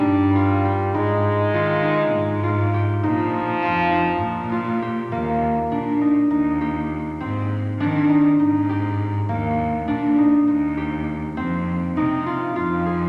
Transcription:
0.00 0.96 G3 medium
0.00 1.00 D4 medium
0.00 0.35 F4 medium
0.00 0.65 G4 medium
0.05 0.85 G2 medium
0.35 1.54 F4 medium
0.65 2.74 G4 medium
0.94 1.48 G#2 medium
0.94 2.76 G#3 loud
0.94 1.83 D#4 medium
1.54 2.16 D#3 medium
1.54 2.43 F4 medium
1.84 3.03 D#4 medium
2.14 2.94 G#2 medium
2.43 3.62 F4 medium
2.74 4.82 G4 medium
3.03 3.57 A#2 medium
3.03 4.78 F3 loud
3.03 3.91 D#4 medium
3.63 4.24 F2 medium
3.63 4.51 F4 medium
3.92 5.78 D#4 medium
4.23 5.02 A#2 medium
4.52 7.04 F4 medium
4.82 6.61 G4 medium
5.12 5.65 D#2 medium
5.12 8.33 A#3 medium
5.71 6.25 A#2 medium
5.71 6.07 D4 medium
6.01 6.30 D#4 medium
6.30 7.10 D#2 medium
6.30 7.86 D#4 medium
6.61 8.69 G4 medium
7.20 7.73 G#2 medium
7.20 10.20 C4 medium
7.80 8.33 D#3 medium
7.80 8.15 D4 medium
8.09 8.39 D#4 medium
8.40 9.19 G#2 medium
8.40 9.94 D#4 medium
8.69 10.77 G4 medium
9.29 9.82 D#2 medium
9.29 12.50 A#3 medium
9.88 10.42 A#2 medium
9.88 10.24 D4 medium
10.18 10.47 D#4 medium
10.47 11.28 D#2 medium
10.47 11.97 D#4 medium
10.77 12.92 G4 medium
11.37 11.90 F2 medium
11.37 13.09 C4 medium
11.97 12.49 C3 medium
11.97 13.09 D#4 medium
12.26 12.55 F4 medium
12.56 13.09 F2 medium
12.56 13.09 F4 medium
12.86 13.09 G#4 medium

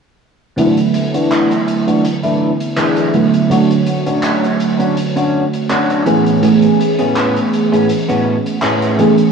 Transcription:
0.56 3.09 D3 medium
0.56 0.77 E3 medium
0.56 3.10 F#3 medium
0.56 3.10 A3 medium
0.56 0.77 A3 medium
0.56 3.10 B3 medium
0.56 0.77 D4 medium
0.56 3.11 E4 medium
0.56 0.78 F#4 loud
0.56 closed hi-hat medium
0.77 closed hi-hat medium
0.94 muted clean electric guitar stroke soft
0.94 closed hi-hat medium
1.14 1.50 E3 medium
1.14 1.51 A3 medium
1.14 1.51 D4 medium
1.14 1.51 F#4 medium
1.14 closed hi-hat medium
1.31 clap loud
1.31 closed hi-hat medium
1.51 closed hi-hat soft
1.68 closed hi-hat medium
1.87 2.04 E3 medium
1.87 2.04 A3 medium
1.87 2.04 D4 medium
1.87 2.04 F#4 medium
1.87 closed hi-hat medium
2.05 closed hi-hat medium
2.23 2.50 E3 medium
2.23 2.50 A3 medium
2.23 2.51 D4 medium
2.23 2.50 E4 loud
2.23 closed hi-hat soft
2.60 closed hi-hat medium
2.77 3.14 E3 medium
2.77 3.14 A3 medium
2.77 3.14 D4 medium
2.77 3.14 G#4 medium
2.77 clap loud
2.77 closed hi-hat medium
2.96 closed hi-hat soft
3.13 3.46 D3 medium
3.13 3.46 F#3 medium
3.13 3.46 A3 medium
3.13 3.47 B3 medium
3.13 3.47 E4 medium
3.13 closed hi-hat medium
3.34 closed hi-hat soft
3.49 6.02 D3 medium
3.49 6.02 F#3 medium
3.49 6.03 A3 medium
3.49 3.70 C#4 medium
3.49 3.70 D4 medium
3.49 3.70 F#4 loud
3.49 6.03 F#4 medium
3.49 6.03 C#5 medium
3.49 closed hi-hat loud
3.70 closed hi-hat medium
3.86 muted clean electric guitar stroke soft
3.86 closed hi-hat medium
4.06 4.43 C#4 medium
4.06 4.43 D4 medium
4.06 4.43 F#4 medium
4.06 closed hi-hat medium
4.23 clap loud
4.23 closed hi-hat loud
4.44 closed hi-hat soft
4.60 closed hi-hat medium
4.79 4.97 C#4 medium
4.79 4.97 D4 medium
4.79 4.97 F#4 medium
4.79 closed hi-hat soft
4.97 closed hi-hat medium
5.16 5.43 C#4 loud
5.16 5.43 D4 medium
5.16 5.43 F#4 loud
5.16 closed hi-hat soft
5.53 closed hi-hat soft
5.69 6.05 C#4 medium
5.69 6.06 D4 medium
5.69 6.06 F#4 medium
5.69 clap loud
5.69 closed hi-hat medium
5.90 closed hi-hat soft
6.06 6.66 A2 medium
6.06 6.39 E3 medium
6.06 6.39 A3 medium
6.06 6.66 B3 medium
6.06 6.39 B3 medium
6.06 6.39 C#4 medium
6.06 6.66 C#4 medium
6.06 6.66 G#4 medium
6.06 6.39 G#4 medium
6.06 closed hi-hat medium
6.27 closed hi-hat soft
6.42 8.94 E3 medium
6.42 8.95 A3 medium
6.42 8.95 B3 medium
6.42 8.96 C#4 medium
6.42 8.96 G#4 medium
6.42 closed hi-hat medium
6.62 closed hi-hat medium
6.79 muted clean electric guitar stroke soft
6.79 closed hi-hat medium
6.99 7.36 A2 medium
6.99 7.36 B3 medium
6.99 7.36 C#4 medium
6.99 7.36 G#4 medium
6.99 closed hi-hat medium
7.16 clap loud
7.16 closed hi-hat medium
7.36 closed hi-hat soft
7.53 closed hi-hat medium
7.72 7.89 A2 medium
7.72 7.89 B3 medium
7.72 7.89 C#4 medium
7.72 7.89 G#4 medium
7.72 closed hi-hat soft
7.89 closed hi-hat medium
8.08 8.36 A2 medium
8.08 8.36 B3 medium
8.08 8.36 C#4 medium
8.08 8.36 F#4 loud
8.08 closed hi-hat medium
8.46 closed hi-hat soft
8.62 8.99 A2 medium
8.62 8.99 B3 medium
8.62 8.99 C#4 medium
8.62 8.99 G#4 medium
8.62 clap loud
8.62 closed hi-hat medium
8.82 closed hi-hat soft
8.98 9.31 E3 medium
8.98 9.32 A3 medium
8.98 9.32 B3 medium
8.98 9.32 C#4 medium
8.98 9.32 G#4 medium
8.98 closed hi-hat medium
9.18 closed hi-hat medium

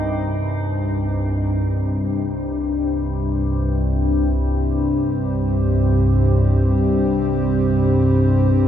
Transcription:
0.00 0.34 C2 medium
0.00 0.34 G2 medium
0.00 0.34 D#4 medium
0.00 2.66 D#4 medium
0.00 2.14 A#4 medium
0.00 3.33 D#5 medium
0.33 8.68 C2 medium
0.33 8.68 G2 medium
0.33 8.68 C4 medium
1.59 8.68 C5 medium
1.83 8.68 G4 medium

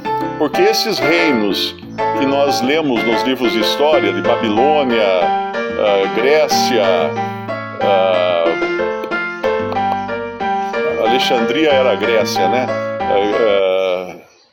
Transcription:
0.00 0.19 E3 medium
0.00 0.19 C4 medium
0.00 0.19 D4 medium
0.05 0.50 C2 medium
0.05 0.50 A4 medium
0.05 0.50 A5 loud
0.20 0.35 E3 soft
0.20 0.35 C4 soft
0.20 0.35 D4 medium
0.53 1.28 D2 loud
0.53 0.99 G4 medium
0.53 0.99 D5 medium
0.53 0.96 E5 medium
0.53 0.98 G5 medium
0.97 1.00 E5 medium
1.01 1.48 F3 medium
1.01 1.48 A3 medium
1.01 1.49 D4 medium
1.01 1.18 F4 medium
1.01 1.17 A4 medium
1.01 1.17 D5 medium
1.01 1.17 F5 loud
1.18 1.34 A4 medium
1.18 1.34 D5 medium
1.18 1.34 F5 medium
1.18 1.34 A5 medium
1.34 1.79 F2 medium
1.49 1.64 F3 medium
1.49 1.64 A3 soft
1.49 1.65 D4 medium
1.82 2.57 A1 medium
1.98 2.44 A4 medium
1.98 2.44 C#5 medium
1.98 2.44 E5 medium
1.98 2.43 A5 loud
2.14 2.60 E3 medium
2.14 2.61 A3 medium
2.14 2.61 C#4 medium
2.47 2.92 G4 medium
2.47 2.92 G5 medium
2.63 3.08 C#2 loud
2.96 3.10 E3 medium
2.96 3.10 A3 soft
2.96 3.10 C#4 medium
2.96 3.12 F4 medium
2.96 3.11 F5 loud
3.12 3.87 D2 loud
3.12 3.22 A4 medium
3.12 3.22 C#5 medium
3.12 3.22 E5 medium
3.12 3.21 A5 loud
3.44 3.57 F3 medium
3.44 3.57 F4 medium
3.44 3.57 F5 medium
3.60 3.87 A3 medium
3.60 3.87 A4 medium
3.60 3.87 C5 medium
3.92 4.37 A1 medium
3.92 4.19 F3 medium
3.92 4.19 F4 medium
3.92 4.19 F5 medium
4.24 4.51 A3 medium
4.24 4.51 A4 medium
4.24 4.51 C5 medium
4.41 5.16 G1 medium
4.56 4.83 G3 medium
4.56 4.83 G4 medium
4.56 4.83 G5 medium
4.89 5.16 A#3 medium
4.89 5.16 A#4 medium
4.89 5.16 D5 medium
5.21 5.67 D2 medium
5.21 5.48 G3 medium
5.21 5.48 G4 loud
5.21 5.48 G5 medium
5.54 5.80 A#3 medium
5.54 5.81 A#4 medium
5.54 5.80 D5 medium
5.70 6.45 E2 medium
5.86 5.99 G3 medium
5.86 5.99 G4 medium
5.86 6.00 G5 loud
6.03 6.16 G3 medium
6.03 6.16 G4 medium
6.03 6.16 G5 medium
6.18 6.45 A#3 medium
6.18 6.45 A#4 medium
6.18 6.45 D5 medium
6.50 6.96 A#2 loud
6.50 6.77 G3 medium
6.50 6.77 G4 medium
6.50 6.78 G5 medium
6.83 7.10 A#3 medium
6.83 7.10 A#4 medium
6.83 7.10 D5 medium
7.00 7.75 A2 loud
7.16 7.42 G3 medium
7.16 7.43 G4 medium
7.16 7.43 G5 medium
7.48 7.75 C#4 medium
7.48 7.75 C#5 medium
7.48 7.75 E5 medium
7.81 8.26 A2 medium
7.81 8.07 G3 medium
7.81 8.07 G4 medium
7.81 8.08 G5 medium
8.13 8.40 C#4 medium
8.13 8.40 C#5 medium
8.13 8.40 E5 medium
8.29 9.05 D2 medium
8.45 8.59 F3 medium
8.45 8.59 F4 medium
8.45 8.59 F5 medium
8.62 8.75 F3 medium
8.62 8.75 F4 loud
8.62 8.75 F5 medium
8.78 9.05 A3 medium
8.78 9.05 A4 medium
8.78 9.05 C5 medium
9.11 9.56 D2 loud
9.11 9.37 F3 medium
9.11 9.38 F4 medium
9.11 9.38 F5 medium
9.43 9.70 A3 medium
9.43 9.70 A4 medium
9.43 9.70 C5 medium
9.59 10.35 G1 loud
9.75 10.02 G3 medium
9.75 10.02 G4 medium
9.75 10.02 G5 medium
10.08 10.35 A#3 medium
10.08 10.35 A#4 medium
10.08 10.35 D5 medium
10.40 10.86 D2 medium
10.40 10.67 G3 medium
10.40 10.67 G4 medium
10.40 10.67 G5 medium
10.73 11.00 A#3 medium
10.73 11.00 A#4 medium
10.73 11.00 D5 medium
10.89 11.65 E2 medium
11.05 11.19 G3 medium
11.05 11.19 G4 medium
11.05 11.19 G5 loud
11.21 11.35 G3 medium
11.21 11.35 G4 medium
11.21 11.35 G5 medium
11.37 11.64 A#3 medium
11.37 11.64 A#4 medium
11.37 11.65 D5 medium
11.69 12.16 G2 medium
11.69 11.96 G3 medium
11.69 11.97 G4 medium
11.69 11.97 G5 medium
12.02 12.29 A#3 medium
12.02 12.29 A#4 medium
12.02 12.30 D5 medium
12.19 12.95 A2 loud
12.35 12.62 G3 medium
12.35 12.62 G4 medium
12.35 12.62 G5 medium
12.68 12.94 C#4 medium
12.68 12.94 C#5 medium
12.68 12.94 E5 medium
13.00 13.45 E2 medium
13.00 13.26 G3 medium
13.00 13.27 G4 medium
13.00 13.27 G5 medium
13.32 13.59 C#4 medium
13.32 13.59 C#5 medium
13.32 13.59 E5 medium
13.49 13.60 D2 medium

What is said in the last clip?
Porque esses reinos que nós lemos nos livros de história, de Babilônia, uh, Grécia, uh, Alexandria era Grécia, né? Uh,